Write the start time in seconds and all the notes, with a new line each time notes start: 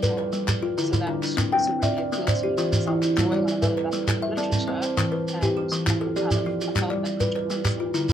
Already playing: D5
0.03 A4 B4, clap, shekere
0.18 B4, clap
0.33 G3, shekere
0.48 G4, clap, shekere
0.63 F4
0.78 D3 E4 B4, shekere
0.93 D3, shekere
1.07 D3 D4
1.23 D4, clap, shekere
1.37 C4, clap, shekere
1.52 C4 G5
1.68 clap
1.83 D5 E5, clap, shekere
1.98 E5, clap
2.12 C4, shekere
2.28 C5 D5, clap, shekere
2.43 G4
2.58 E3 F4 C5, shekere
2.72 E3, shekere
2.87 E3 E4
3.02 E4, clap, shekere
3.18 G3, clap, shekere
3.32 G3 D5, clap
3.48 clap, shekere
3.62 A4 B4, clap, shekere
3.77 B4, clap
3.92 G3, shekere
4.07 G4 A4, clap, shekere
4.22 E5
4.37 C4 D5 A5, shekere
4.52 C4, shekere
4.67 C4 C5
4.82 C5, clap, shekere
4.97 E3, clap, shekere
5.12 E3 B4
5.28 shekere
5.42 F4 G4, clap, shekere
5.57 G4
5.72 E3, shekere
5.86 E4 F4, clap, shekere
6.01 A4
6.16 F3 G4 D5, shekere
6.31 F3, shekere
6.46 F3 F4
6.61 F4, shekere
6.75 G3, clap, shekere
6.90 G3 D5, clap
7.05 clap, shekere
7.20 B4, clap, shekere
7.36 B4, clap
7.50 G3, shekere
7.65 G4, clap, shekere
7.80 F4
7.94 D3 E4, shekere
8.09 shekere